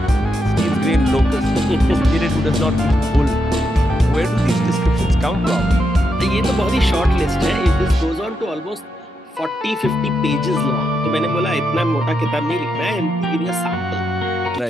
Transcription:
0.03 transistor combo organ F#4
0.08 picked electric bass G#1, clean electric guitar G#2, transistor combo organ G4, kick, closed hi-hat
0.22 picked electric bass G#1, transistor combo organ G#4
0.33 closed hi-hat
0.42 picked electric bass G#1, transistor combo organ G4
0.57 picked electric bass F2, clean electric guitar G#3, transistor combo organ D4, snare, closed hi-hat
0.72 transistor combo organ F#4 G4
0.82 clean electric guitar C4, closed hi-hat
0.92 transistor combo organ G#4, kick
1.05 picked electric bass D#1, transistor combo organ G4, clean electric guitar G#4, closed hi-hat
1.19 kick
1.25 transistor combo organ D4
1.32 clean electric guitar D#4, closed hi-hat
1.36 transistor combo organ F#4
1.41 picked electric bass G#1, transistor combo organ G4, snare
1.55 picked electric bass F1, clean electric guitar G#3, transistor combo organ G#4, snare, closed hi-hat
1.74 transistor combo organ G4
1.80 picked electric bass D#1, clean electric guitar C4, kick, closed hi-hat
1.91 transistor combo organ D4
2.01 picked electric bass D1, clean electric guitar D2, transistor combo organ C#4, kick, crash
2.05 transistor combo organ D4
2.29 picked electric bass F#1, closed hi-hat
2.54 clean electric guitar A2, snare, closed hi-hat
2.78 clean electric guitar D3, transistor combo organ F4, closed hi-hat
2.88 transistor combo organ G#4, kick
2.93 transistor combo organ A4
3.02 clean electric guitar E4, closed hi-hat
3.15 picked electric bass D1, kick
3.27 clean electric guitar A3, closed hi-hat
3.52 clean electric guitar A2, snare, closed hi-hat
3.76 picked electric bass G1, clean electric guitar D3, kick, closed hi-hat
3.90 transistor combo organ G4
4.00 picked electric bass A#1, clean electric guitar A#2, transistor combo organ A4, kick, closed hi-hat
4.12 picked electric bass A#1, transistor combo organ G4, snare
4.24 transistor combo organ D4, closed hi-hat
4.36 picked electric bass A#1, snare
4.48 picked electric bass G2, clean electric guitar F3, transistor combo organ A#3, snare, closed hi-hat
4.73 clean electric guitar A#3, closed hi-hat
4.85 kick
4.98 picked electric bass F1, clean electric guitar A#4, closed hi-hat
5.10 kick
5.22 clean electric guitar F4, closed hi-hat
5.34 picked electric bass A#1
5.44 clean electric guitar F3, transistor combo organ E5 F5, snare, closed hi-hat
5.59 picked electric bass G1
5.71 clean electric guitar A#3, kick, closed hi-hat
5.80 transistor combo organ C5
5.95 picked electric bass F#1, clean electric guitar F#2, transistor combo organ F5, kick, closed hi-hat
6.12 transistor combo organ D5
6.20 picked electric bass C2, closed hi-hat
6.27 transistor combo organ C5
6.43 clean electric guitar F#3, transistor combo organ G4, snare, closed hi-hat
6.61 transistor combo organ C5
6.68 clean electric guitar A#3, closed hi-hat
6.77 transistor combo organ A4, kick
6.92 clean electric guitar F#4, transistor combo organ G#4, closed hi-hat
7.05 picked electric bass F#1, kick
7.09 transistor combo organ G4
7.16 clean electric guitar C#4, closed hi-hat
7.27 transistor combo organ F4
7.41 clean electric guitar F#3, transistor combo organ C#4 F#4, snare, closed hi-hat
7.65 picked electric bass F#1, clean electric guitar A#3, kick, closed hi-hat
7.90 kick, crash
9.37 transistor combo organ B4
9.61 transistor combo organ A4
9.83 clean electric guitar D2, transistor combo organ B4
10.31 clean electric guitar D3
10.55 clean electric guitar A3, transistor combo organ D5
10.80 clean electric guitar D3
11.04 clean electric guitar A2
11.28 clean electric guitar D3
11.53 clean electric guitar A3
11.76 clean electric guitar A#2, transistor combo organ C5
12.01 transistor combo organ A#4
12.26 clean electric guitar A#3
12.50 clean electric guitar F4
12.75 clean electric guitar A#3
12.99 clean electric guitar F3
13.23 clean electric guitar A#3, transistor combo organ G4
13.46 clean electric guitar F4, transistor combo organ F4
13.72 clean electric guitar F#2, transistor combo organ F#4
14.21 clean electric guitar A#3
14.45 clean electric guitar C#4, transistor combo organ A#4

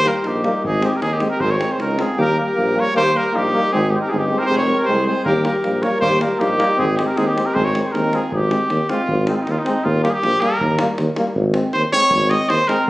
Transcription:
0.04 euphonium G3, trombone A#3, alto saxophone G4, trumpet A#4, davul high
0.16 davul high
0.24 tuba A#1, alto saxophone D#4, trumpet G4, davul high
0.44 euphonium G3, trombone A#3, davul high
0.63 tuba G#1, alto saxophone D#4, trumpet G#4, davul low
0.75 davul high
0.81 euphonium G#3, trombone C4, alto saxophone D#4, davul high
0.85 trumpet G4
0.94 alto saxophone G4, trumpet A#4, davul high
1.00 tuba D#2, alto saxophone D#4, trumpet G#4, davul high
1.11 alto saxophone D#4, trumpet G4
1.20 euphonium G#3, trombone C4, davul high
1.30 alto saxophone G4, trumpet A#4
1.40 tuba G#1, alto saxophone G#4, trumpet C5, davul low
1.50 alto saxophone A#4, trumpet C#5, davul high
1.58 euphonium G#3, trombone C4, davul high
1.70 alto saxophone G#4, trumpet C5
1.79 tuba C#2, alto saxophone D#4, trumpet A#4, davul high
1.91 davul high
1.97 euphonium G#3, trombone C4, alto saxophone F4, davul high
2.01 trumpet G#4
2.09 davul high
2.17 tuba D#2, euphonium G3, trombone A#3, alto saxophone G4, trumpet A#4
2.36 euphonium G3, trombone A#3, alto saxophone G4, trumpet A#4
2.55 tuba A#1, euphonium G3, trombone A#3
2.75 euphonium G3, trombone A#3, alto saxophone A#4
2.80 trumpet C#5
2.94 tuba D#2, euphonium G3, trombone A#3, alto saxophone G4, trumpet C5
3.14 euphonium G3, trombone A#3, alto saxophone G4, trumpet A#4
3.33 tuba A#1, euphonium G3, trombone A#3, alto saxophone D#4, trumpet G4
3.52 euphonium G3, trombone A#3
3.72 tuba G#1, euphonium G#3, trombone C4, alto saxophone D#4, trumpet G#4
3.90 euphonium G#3, trombone C4, trumpet G4
3.94 alto saxophone D#4
4.01 alto saxophone G4, trumpet A#4
4.09 tuba G1, euphonium G#3, trombone C4, alto saxophone D#4, trumpet G#4
4.19 alto saxophone D#4, trumpet G4
4.30 euphonium G#3, trombone C4
4.36 alto saxophone G#4, trumpet A#4 C5
4.43 alto saxophone G4, trumpet C5
4.48 tuba F1, euphonium G#3, trombone C4, alto saxophone G#4
4.57 alto saxophone A#4, trumpet C#5
4.68 euphonium G#3, trombone C4
4.77 trumpet A#4
4.81 alto saxophone G4, trumpet C5
4.86 tuba C2, euphonium G#3, trombone C4
4.91 alto saxophone G#4
5.06 euphonium G#3, trombone C4, alto saxophone G#4, trumpet C5
5.24 tuba D#2, euphonium G3, trombone A#3, alto saxophone G4, trumpet A#4, davul low
5.36 davul high
5.44 euphonium G3, trombone A#3, alto saxophone G4, trumpet A#4, davul high
5.55 davul high
5.63 tuba A#1, euphonium G3, trombone A#3, davul high
5.82 euphonium G3, trombone A#3, alto saxophone A#4, trumpet C#5, davul high
6.00 tuba D#2, euphonium G3, trombone A#3, alto saxophone G4, trumpet C5, davul low
6.13 davul high
6.19 euphonium G3, trombone A#3, alto saxophone G4, trumpet A#4, davul high
6.32 davul high
6.38 tuba A#1, euphonium G3, trombone A#3, alto saxophone D#4, trumpet G4, davul high
6.58 euphonium G3, trombone A#3, davul high
6.77 tuba G#1, euphonium G#3, trombone C4, alto saxophone D#4, trumpet G#4, davul low
6.89 davul high
6.97 euphonium G#3, trombone C4, alto saxophone D#4, trumpet G4, davul high
7.06 alto saxophone G4, trumpet A#4, davul high
7.17 tuba D#2, euphonium G#3, trombone C4, alto saxophone D#4, trumpet G#4, davul high
7.27 alto saxophone D#4, trumpet G4
7.35 euphonium G#3, trombone C4, davul high
7.45 alto saxophone G4, trumpet A#4
7.54 tuba G#1, euphonium G#3, trombone C4, alto saxophone G#4, trumpet C5, davul low
7.64 alto saxophone A#4, trumpet C#5
7.75 euphonium G#3, trombone C4, davul high
7.82 alto saxophone G#4 A#4, trumpet C5 C#5
7.86 davul high
7.92 tuba D#2, euphonium G#3, trombone C4, alto saxophone D#4, trumpet A#4, davul high
8.04 davul high
8.12 euphonium G#3, trombone C4, alto saxophone F4, trumpet G#4, davul high
8.32 tuba G#1, trumpet G4, davul low
8.50 euphonium G#3, trombone C4, davul high
8.70 tuba D#2, davul high
8.89 euphonium G#3, trombone C4, trumpet F4, davul high
9.09 tuba G#1, davul low
9.27 euphonium G#3, trombone C4, trumpet D#4, davul high
9.35 trumpet F4
9.43 trumpet D#4
9.47 tuba D#2, trumpet F4, davul high
9.59 trumpet D#4
9.65 euphonium G#3, trombone C4, davul high
9.84 tuba D#2, trumpet F4, davul low
10.02 euphonium G3, trombone A#3, trumpet G4, davul high
10.10 trumpet G4 G#4
10.23 tuba A#1, davul high
10.41 euphonium G3, trombone A#3, trumpet A#4, davul high
10.60 tuba D#2, davul low
10.71 davul high
10.79 euphonium G3, trombone A#3, davul high
10.98 tuba D#2, davul high
11.16 euphonium G3, trombone A#3, davul high
11.27 davul high
11.36 tuba G#1, davul low
11.54 euphonium G#3, trombone C4, davul high
11.73 tuba D#2, trumpet C5, davul high
11.93 euphonium G#3, trombone C4, trumpet C#5, davul high
12.11 tuba G#1, davul low
12.29 euphonium G#3, trombone C4, trumpet D#5, davul high
12.49 tuba D#2, trumpet C5, davul high
12.68 euphonium G#3, trombone C4, trumpet A#4, davul high

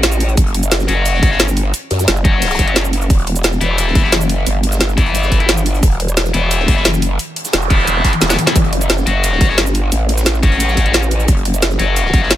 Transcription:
Already playing: wobble bass A1
0.03 snare, closed hi-hat, shaker
0.12 shaker
0.20 closed hi-hat, open hi-hat, shaker
0.28 closed hi-hat, shaker
0.37 wobble bass F#1, kick, closed hi-hat, shaker
0.47 closed hi-hat
0.54 closed hi-hat
0.63 closed hi-hat, shaker
0.71 snare, closed hi-hat, shaker
0.80 snare, shaker
0.88 wobble bass F#1, distorted electric guitar F#3 C#4 F#4, closed hi-hat
1.05 closed hi-hat, shaker
1.14 snare
1.23 wobble bass G1, kick, closed hi-hat
1.31 distorted electric guitar F#3 C#4 F#4, snare
1.40 snare, closed hi-hat, shaker
1.48 snare, shaker
1.57 closed hi-hat, open hi-hat, shaker
1.74 closed hi-hat, shaker
1.90 wobble bass F#2, closed hi-hat
1.99 snare, closed hi-hat, shaker
2.08 wobble bass F#1, snare, closed hi-hat, shaker
2.16 shaker
2.25 distorted electric guitar F#3 C#4 F#4, kick, closed hi-hat
2.42 snare, closed hi-hat, shaker
2.45 snare, closed hi-hat
2.50 snare, closed hi-hat, shaker
2.55 snare, closed hi-hat
2.59 wobble bass F#1, kick, closed hi-hat
2.67 distorted electric guitar F#3 C#4 F#4, closed hi-hat
2.75 snare, closed hi-hat, shaker
2.85 shaker
2.93 closed hi-hat, open hi-hat, shaker
3.01 closed hi-hat, shaker
3.10 wobble bass E1, kick, closed hi-hat, shaker
3.19 closed hi-hat
3.27 closed hi-hat
3.36 closed hi-hat, shaker
3.43 snare, closed hi-hat, shaker
3.52 snare, shaker
3.61 wobble bass E1, distorted electric guitar E3 B3 E4, closed hi-hat
3.78 closed hi-hat, shaker
3.87 snare
3.95 wobble bass F#1, kick, closed hi-hat
4.04 distorted electric guitar E3 B3 E4, snare
4.12 snare, closed hi-hat, shaker
4.21 snare, shaker
4.29 closed hi-hat, open hi-hat, shaker
4.46 wobble bass G1, closed hi-hat, shaker
4.63 closed hi-hat
4.72 snare, closed hi-hat, shaker
4.80 snare, closed hi-hat, shaker
4.89 shaker
4.97 distorted electric guitar E3 B3 E4, kick, closed hi-hat
5.06 closed hi-hat
5.15 closed hi-hat, shaker
5.23 snare, shaker
5.32 kick, closed hi-hat
5.40 distorted electric guitar E3 B3 E4, closed hi-hat
5.48 snare, closed hi-hat, shaker
5.57 shaker
5.66 closed hi-hat, open hi-hat, shaker
5.74 closed hi-hat, shaker
5.83 wobble bass E1, kick, closed hi-hat, shaker
5.91 closed hi-hat
6.00 closed hi-hat
6.08 closed hi-hat, shaker
6.17 snare, closed hi-hat, shaker
6.25 snare, shaker
6.34 wobble bass E1, distorted electric guitar E3 B3 E4, closed hi-hat
6.51 closed hi-hat, shaker
6.59 snare
6.68 wobble bass F#1, kick, closed hi-hat
6.76 distorted electric guitar E3 B3 E4, snare
6.85 snare, closed hi-hat, shaker
6.93 snare, shaker
7.02 closed hi-hat, open hi-hat, shaker
7.19 closed hi-hat, noise sweep, shaker
7.36 closed hi-hat
7.45 snare, closed hi-hat, shaker
7.53 wobble bass E1, snare, closed hi-hat, shaker
7.62 shaker
7.70 distorted electric guitar E3 B3 E4, kick, closed hi-hat
7.87 wobble bass E1, closed hi-hat, shaker
8.04 kick, snare, closed hi-hat
8.13 closed hi-hat
8.21 wobble bass E1, snare, closed hi-hat, shaker
8.25 snare, closed hi-hat
8.29 distorted electric guitar E3 B3 E4, snare, closed hi-hat, zap, shaker
8.34 snare, closed hi-hat
8.38 closed hi-hat, open hi-hat, shaker
8.47 distorted electric guitar E3 B3 E4, snare, shaker
8.56 wobble bass F#1, kick, closed hi-hat, shaker
8.64 closed hi-hat
8.73 closed hi-hat
8.81 closed hi-hat, shaker
8.89 snare, closed hi-hat, shaker
8.98 snare, shaker
9.06 wobble bass F#1, distorted electric guitar F#3 C#4 F#4, closed hi-hat
9.24 closed hi-hat, shaker
9.32 snare
9.41 wobble bass G1, kick, closed hi-hat
9.49 distorted electric guitar F#3 C#4 F#4, snare
9.58 snare, closed hi-hat, shaker
9.66 snare, shaker
9.74 closed hi-hat, open hi-hat, shaker
9.92 wobble bass A1, closed hi-hat, shaker
10.09 closed hi-hat
10.18 snare, closed hi-hat, shaker
10.25 snare, closed hi-hat, shaker
10.35 shaker
10.42 distorted electric guitar F#3 C#4 F#4, kick, closed hi-hat
10.52 closed hi-hat
10.60 closed hi-hat, shaker
10.69 snare, shaker
10.77 kick, closed hi-hat
10.86 distorted electric guitar F#3 C#4 F#4, closed hi-hat
10.93 snare, closed hi-hat, shaker
11.03 shaker
11.11 closed hi-hat, open hi-hat, shaker
11.20 closed hi-hat, shaker
11.28 wobble bass F#1, kick, closed hi-hat, shaker
11.37 closed hi-hat
11.45 closed hi-hat
11.54 closed hi-hat, shaker
11.62 snare, closed hi-hat, shaker
11.70 snare, shaker
11.79 wobble bass F#1, distorted electric guitar F#3 C#4 F#4, closed hi-hat
11.96 closed hi-hat, shaker
12.05 snare
12.14 wobble bass G1, kick, closed hi-hat
12.22 distorted electric guitar F#3 C#4 F#4, snare
12.30 snare, closed hi-hat, shaker

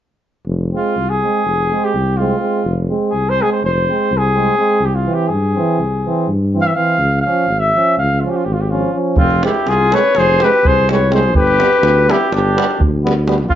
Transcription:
0.46 tuba F1
0.72 euphonium G#3, trombone C4, flugelhorn F4
0.96 tuba C2
1.09 flugelhorn G#4
1.22 euphonium G#3, trombone C4
1.45 tuba F1
1.70 euphonium G#3, trombone C4
1.84 flugelhorn G4
1.94 tuba C2
2.17 euphonium G#3, trombone C4, flugelhorn F4
2.39 euphonium G#3, trombone C4
2.64 tuba F1
2.89 euphonium G#3, trombone C4
3.10 tuba C2, flugelhorn G#4
3.29 flugelhorn C5
3.37 euphonium G#3, trombone C4
3.42 flugelhorn G#4
3.52 flugelhorn C5
3.62 tuba F1, flugelhorn C5
3.88 euphonium G#3, trombone C4
4.11 tuba C2
4.17 flugelhorn G#4
4.34 euphonium G#3, trombone C4
4.58 euphonium G#3, trombone C4
4.80 tuba C2
4.85 flugelhorn G4
4.95 flugelhorn F4
5.06 euphonium E3, trombone C4
5.14 flugelhorn G4
5.28 tuba G2, flugelhorn G#4
5.55 euphonium E3, trombone C4
5.78 tuba C2
6.05 euphonium E3, trombone C4
6.28 tuba G2
6.54 euphonium E3, trombone C4
6.61 flugelhorn F5
6.67 flugelhorn E5
6.75 euphonium E3, trombone C4, flugelhorn F5
6.98 tuba C#2
7.21 flugelhorn F5
7.25 euphonium F3, trombone C#4
7.47 tuba G#1
7.59 flugelhorn E5
7.74 euphonium F3, trombone C#4
7.98 tuba C#2, flugelhorn F5
8.20 euphonium F3, flugelhorn F4
8.24 trombone C#4
8.30 flugelhorn G4
8.37 flugelhorn F4
8.45 tuba G#1, flugelhorn G4
8.53 flugelhorn F4
8.61 flugelhorn G4
8.70 euphonium F3, trombone C#4, flugelhorn F4
8.94 euphonium F3, trombone C#4
9.16 tuba F1, trumpet C4, flugelhorn F4, davul low
9.31 davul high
9.41 euphonium G#3, trombone C4, flugelhorn G4, davul high
9.45 trumpet E4
9.54 davul high
9.67 tuba C2, trumpet F4, flugelhorn G#4, davul high
9.91 euphonium G#3, trombone C4, trumpet B4, flugelhorn C#5, davul high
10.03 davul high
10.15 tuba F1, trumpet G#4, flugelhorn C5, davul high
10.40 euphonium G#3, trombone C4, trumpet G4, flugelhorn B4, davul high
10.54 davul high
10.64 tuba C2, trumpet G#4, flugelhorn C5, davul low
10.89 euphonium G#3, trombone C4, trumpet B4, flugelhorn C#5, davul high
11.11 euphonium G#3, trombone C4, trumpet G#4, flugelhorn C5, davul high
11.23 davul high
11.34 tuba G1, trumpet G4, flugelhorn B4, davul low
11.47 davul high
11.60 euphonium G3, trombone B3, davul high
11.73 davul high
11.82 tuba D2, davul high
12.08 euphonium G3, trombone B3, trumpet E4, flugelhorn G4, davul high
12.21 davul high
12.31 tuba G1, trumpet D4, flugelhorn G4, davul high
12.55 euphonium G3, trombone B3, davul high
12.71 davul high
12.79 tuba D2, davul low
13.04 euphonium G3, trombone B3, davul high
13.27 euphonium G3, trombone B3, davul high
13.38 davul high
13.49 tuba F1, trumpet C4, flugelhorn F4, davul low

